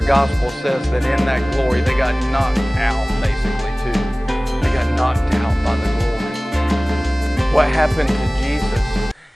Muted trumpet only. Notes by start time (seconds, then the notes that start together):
Already playing: C5
1.19 C5
1.88 D5
2.23 D5
2.58 E5
3.26 C5
3.61 D5
4.64 C5
4.98 A4
6.69 C5
7.38 D5
7.72 D5
8.07 E5
8.76 C5